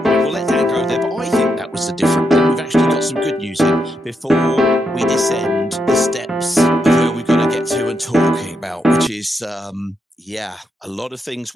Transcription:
X:1
M:4/4
L:1/16
Q:1/4=106
K:Flyd
V:1 name="Grand piano"
[A,CEG] z F, [A,CEG] [EG] F, [EG] z F, [A,CEG] [EG] z F, z [E,B,DG] [DG] | [E,B,DG] z2 [E,B,DG] [DG] z [DG] z2 [E,B,DG] [DG] z3 [E,B,DG] [DG] | [A,CEG] z F, [A,CEG] [EG] F, [EG] z F, [A,CEG] [EG] z F, z [E,B,DG] [DG] | [E,B,DG] z2 [E,B,DG] [DG] z [DG] z2 [E,B,DG] [DG] z3 [E,B,DG] [DG] |]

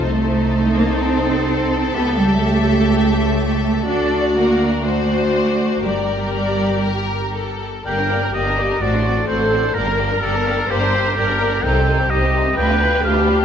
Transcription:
X:1
M:4/4
L:1/16
Q:1/4=126
K:Gm
V:1 name="Oboe"
z16 | z16 | z16 | z16 |
g4 e4 d4 c4 | B4 A4 G8 | g4 e4 g4 f4 |]
V:2 name="Violin section"
c16 | =e16 | d8 d8 | d4 d4 B4 A4 |
d B d B d B d B d c d c d c d c | d B d B d B d B d B d B d B d B | c G c G c G c G =B G B G B G B G |]
V:3 name="Viola section"
E16 | G16 | ^F8 F8 | G12- G2 z2 |
B4 G4 ^F4 A4 | B8 c4 B4 | A4 G4 =B4 G4 |]
V:4 name="Violin section"
A16- | A16 | A4 B4 c8 | B12- B2 z2 |
[B,G] [DB] [B,G] [DB] [B,G] [DB] [B,G] [DB] [C^F] [DA] [CF] [DA] [CF] [DA] [CF] [DA] | [B,G] [DB] [B,G] [DB] [B,G] [DB] [B,G] [DB] [B,G] [DB] [B,G] [DB] [B,G] [DB] [B,G] [DB] | E C E C E C E C [DF] [=B,D] [DF] [B,D] [DF] [B,D] [DF] [B,D] |]
V:5 name="Cello section" clef=bass
A,6 B,2 C8 | =B,2 G,2 A,12 | D4 B,4 A,8 | G,12 z4 |
G,,4 G,,4 A,,4 A,,4 | G,,4 G,,4 G,,4 G,,4 | C,,4 C,,4 D,,4 D,,4 |]
V:6 name="Double bass section" clef=bass
C,,16 | ^C,,16 | D,,16 | G,,,12- G,,,2 z2 |
G,,,4 G,,,4 A,,,4 A,,,4 | G,,,4 G,,,4 G,,,4 G,,,4 | C,,4 C,,4 D,,4 D,,4 |]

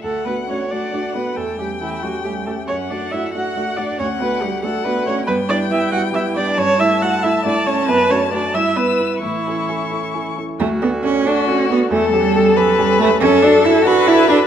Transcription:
X:1
M:6/8
L:1/8
Q:3/8=92
K:D
V:1 name="Violin"
f3 f3 | g6 | f3 f3 | f3 f3 |
g6 | a6- | a3 e'3 | c'4- c' z |
z3 F3 | A3 B3 | A3 B3 |]
V:2 name="Viola"
A B c d2 B | A G E F G A | c d e f2 d | c B G A B c |
B d e f e d | c e f e d c | B c d e B2 | E4- E z |
F3 F3 | A6 | A3 A3 |]
V:3 name="Grand piano"
D,, [A,DF] [A,DF] [A,DF] [A,DF] [A,DF] | E,, [A,CG] [A,CG] [A,CG] [A,CG] [A,CG] | F,, [A,DF] [A,DF] [A,DF] [A,DF] [A,DF] | D,, [A,DF] [A,DF] [A,DF] [A,DF] [A,DF] |
G,, [G,B,E] [G,B,E] [G,B,E] [G,B,E] [G,B,E] | G,, [A,E] [A,E] [A,E] [A,E] [A,E] | F,, [A,DF] [A,DF] G,, [B,EB] [B,EB] | A,, [CEA] [CEA] [CEA] [CEA] [CEA] |
D,, [DFA] [DFA] [DFA] [DFA] [DFA] | E,, [CGA] [CGA] [CGA] [CGA] [CGA] | F,, [DFA] [DFA] [DFA] [DFA] [DFA] |]
V:4 name="Cello"
A, B, C D2 B, | A, G, E, F, G, A, | C D E F2 D | C B, G, A, B, C |
B, D E F E D | C E F E D C | B, C D E B,2 | E,4- E, z |
A, B, C D C B, | A, G,2 F, G, A, | C D E F E D |]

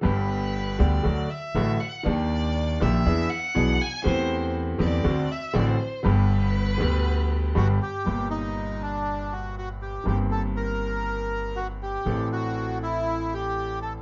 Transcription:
X:1
M:4/4
L:1/16
Q:1/4=120
K:G
V:1 name="Violin"
B6 d4 e4 f2 | d6 e4 f4 ^g2 | c4 z2 d4 e2 d c3 | B12- B2 z2 |
[K:Gm] z16 | z16 | z16 |]
V:2 name="Bandoneon"
z16 | z16 | z16 | z12 F2 G2- |
[K:Gm] G2 E4 D4 ^F2 F2 G2 | G2 A2 B8 ^F2 G2- | G2 ^F4 =E4 G4 A2 |]
V:3 name="Grand piano" clef=bass
[G,,,G,,D,G,B,G]6 [D,,D,G,B,G]2 [D,,D,F,A,F]2 z2 [A,,,A,,D,F,A,F]2 z2 | [_E,,_E,_B,DG]6 [_B,,,_B,,E,B,DG]2 [=E,,=E,=B,D^G]2 z2 [=B,,,=B,,E,B,DG]2 z2 | [E,,E,A,CG]6 [E,,E,A,CG]2 [D,,D,A,CF]2 z2 [A,,,A,,D,A,CF]2 z2 | [G,,,G,,D,G,B,G]6 [D,,D,G,B,G]6 [G,,,G,,D,G,B,G]2 z2 |
[K:Gm] [G,,,G,,B,,G,B,G]16 | [G,,,G,,E,B,CG]16 | [A,,,A,,=E,A,CA]16 |]
V:4 name="Upright bass" clef=bass
G,,,6 D,,2 D,,2 z2 A,,,2 z2 | _E,,6 _B,,,2 =E,,2 z2 =B,,,2 z2 | E,,6 E,,2 D,,2 z2 A,,,2 z2 | G,,,6 D,,6 G,,,2 z2 |
[K:Gm] G,,,16 | G,,,16 | A,,,16 |]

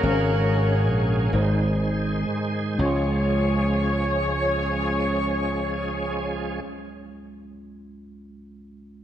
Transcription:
X:1
M:6/8
L:1/8
Q:3/8=38
K:Db
V:1 name="Saxophone section"
[DGB]4 z2 | d6- | d6 |]
V:2 name="Tine electric piano"
[A,,A,Dcdf]3 [A,,A,Ec]3 | [D,,A,DFc']6- | [D,,A,DFc']6 |]
V:3 name="Tonewheel organ"
[D,A,DA]3 [E,A,B,Ac]3 | [F,A,DA]6- | [F,A,DA]6 |]
V:4 name="Slap bass" clef=bass
A,,,2 B,,, A,,,2 z | D,,6- | D,,6 |]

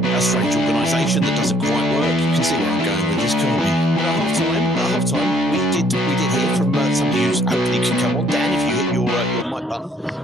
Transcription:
X:1
M:4/4
L:1/8
Q:1/4=153
K:D
V:1 name="Overdriven electric guitar" clef=bass
[B,,F,B,]2 [D,A,D]2 [E,B,E] [B,,F,] [D,A,D] [B,,F,] | [D,A,D]2 [E,B,E]2 [E,B,E] [D,A,D] [E,B,E]2 | [D,A,D]2 [E,B,E]2 [E,B,E] [D,A,D] [E,B,E]2 | [K:Bm] [B,,F,B,] [B,,F,] [D,A,D]2 [F,CF] [B,,F,] [B,,F,B,]2 |
[B,,F,B,] [B,,F,] [D,A,D]2 [F,CF] [B,,F,] [B,,F,B,]2 | [B,,F,B,] [B,,F,] [D,A,D]2 [F,CF] [B,,F,] [B,,F,B,]2 |]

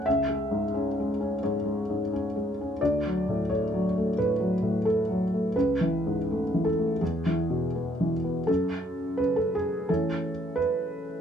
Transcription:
X:1
M:4/4
L:1/16
Q:1/4=87
K:F#m
V:1 name="Felt piano"
e8 c4 z4 | d4 c4 B4 A4 | B6 A2 G6 z2 | A4 B A G2 A4 B4 |]
V:2 name="Felt piano" clef=bass
(3C,,2 G,2 G,,2 (3C2 G,2 C2 (3G,,2 G,2 G,,2 (3C2 G,2 C2 | (3D,,2 F,2 A,,2 (3A,2 F,2 A,2 (3A,,2 F,2 A,,2 (3A,2 F,2 A,2 | (3C,,2 E,2 G,,2 (3A,2 E,2 A,2 (3E,,2 E,2 B,,2 (3B,2 E,2 B,2 | F,,4 C,4 [E,A,C]8 |]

